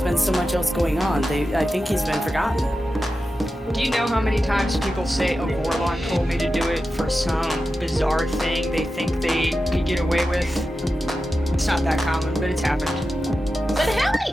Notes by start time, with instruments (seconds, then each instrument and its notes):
Already playing: 808-style bass G#1, felt piano G#3 D#4 C5, ambient pad C4 D#4 F4 G#4, soft synth lead C5, synth texture F5
0.09 felt piano G#3 D#4, kick
0.13 felt piano C5, soft synth lead D#5
0.27 soft synth lead C5, closed hi-hat
0.35 clap, closed hi-hat
0.49 closed hi-hat
0.57 808-style bass D#1
0.76 808-style bass G#1, felt piano G#3 D#4, kick, closed hi-hat
0.84 felt piano C5
1.02 clap
1.16 low bongo
1.24 clap, closed hi-hat
1.60 soft synth lead D#5, closed hi-hat, low bongo
1.68 closed hi-hat
1.90 felt piano G#3 D#4, soft synth lead G#5, kick
1.94 felt piano C5
2.05 closed hi-hat
2.12 felt piano G#3 D#4, clap, closed hi-hat
2.16 felt piano F5
2.28 kick, closed hi-hat
2.36 soft synth lead A#5
2.50 808-style bass C2
2.55 808-style bass A#1, ambient pad A#2, felt piano A#3 G#4, kick, closed hi-hat
2.62 felt piano C#5
2.75 ambient pad A#3
2.95 low bongo
3.03 ambient pad C#4, clap, closed hi-hat
3.40 closed hi-hat, low bongo
3.48 closed hi-hat
3.67 felt piano A#3, kick
3.71 felt piano G#4
3.76 felt piano C#5
3.85 closed hi-hat
3.93 clap, closed hi-hat
4.07 closed hi-hat
4.16 808-style bass A#1
4.34 808-style bass A#1, felt piano A#3 G#4, kick, closed hi-hat
4.42 felt piano C#5
4.60 clap
4.74 kick, low bongo
4.83 clap, closed hi-hat
5.20 closed hi-hat, low bongo
5.27 closed hi-hat, reverse cymbal
5.42 low bongo
5.48 808-style bass F1, felt piano A#3 G#4, kick
5.52 felt piano C#5
5.65 808-style bass C#2, closed hi-hat
5.70 felt piano A#3 G#4 F5, clap, closed hi-hat
5.86 kick, closed hi-hat
6.09 felt piano F3, closed hi-hat
6.16 808-style bass F1, ambient pad C4, felt piano C4, synth texture C5, kick, sub drop
6.21 felt piano G#4
6.31 closed hi-hat
6.40 soft synth lead D#5, open hi-hat
6.46 ambient pad F4
6.54 closed hi-hat, low bongo
6.62 clap
6.76 closed hi-hat
6.84 open hi-hat
6.99 closed hi-hat, low bongo
7.07 808-style bass F1, soft synth lead C5
7.21 felt piano F3, closed hi-hat
7.29 felt piano C4, kick, open hi-hat
7.33 felt piano G#4
7.43 closed hi-hat
7.51 clap
7.66 closed hi-hat
7.74 808-style bass C2, open hi-hat
7.88 closed hi-hat
7.92 808-style bass F1, felt piano F3 C4, soft synth lead A#4, kick
8.00 felt piano G#4
8.10 closed hi-hat
8.19 soft synth lead C5, open hi-hat
8.33 closed hi-hat, low bongo
8.41 clap
8.55 closed hi-hat
8.63 open hi-hat
8.78 closed hi-hat, low bongo
9.00 closed hi-hat, low bongo
9.06 felt piano F3 C4, kick, open hi-hat
9.10 felt piano G#4
9.22 closed hi-hat
9.30 clap
9.44 kick, closed hi-hat
9.51 felt piano F3 C4, soft synth lead D#5, open hi-hat
9.55 felt piano G#4
9.66 808-style bass A#1, closed hi-hat
9.71 808-style bass C#2, ambient pad C#3, felt piano F3, kick
9.76 felt piano C#4 D#4
9.89 closed hi-hat
9.97 open hi-hat
10.07 ambient pad C#4
10.11 ambient pad D#4, closed hi-hat, low bongo
10.19 clap
10.34 closed hi-hat
10.42 open hi-hat
10.56 closed hi-hat, low bongo
10.79 closed hi-hat
10.83 felt piano F3 C#4, kick, open hi-hat
10.91 felt piano D#4
11.01 closed hi-hat
11.09 clap
11.24 closed hi-hat
11.32 808-style bass C#2, open hi-hat
11.46 closed hi-hat
11.51 808-style bass C#2, felt piano F3 C#4, kick
11.59 felt piano D#4
11.69 closed hi-hat
11.77 open hi-hat
11.91 closed hi-hat, low bongo
11.99 clap
12.14 closed hi-hat
12.22 open hi-hat
12.36 closed hi-hat, low bongo
12.58 closed hi-hat, low bongo
12.65 808-style bass G#1, felt piano F3 C#4 D#4, kick, open hi-hat
12.80 808-style bass F2, closed hi-hat
12.87 clap
13.01 felt piano F3 C#4 D#4, kick, closed hi-hat
13.10 open hi-hat
13.24 closed hi-hat
13.29 808-style bass G#1, felt piano G#3 D#4, ambient pad C4, kick
13.37 felt piano C5
13.47 closed hi-hat
13.52 ambient pad G#4, soft synth lead D#5, open hi-hat
13.69 closed hi-hat, low bongo
13.77 clap
13.92 closed hi-hat
14.00 open hi-hat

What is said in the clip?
been so much else going on. They, I think he's been forgotten. Do you know how many times people say a Vorlon told me to do it for some bizarre thing they think they could get away with? It's not that common, but it's happened. But how many